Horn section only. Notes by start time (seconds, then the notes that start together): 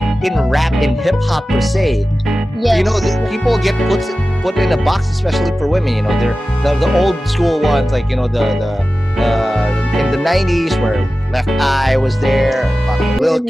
2.63 C#3 A3 F#4
5.71 D3 B3 G#4
8.77 F#3 C#4 A4
11.84 G#3 D4 B4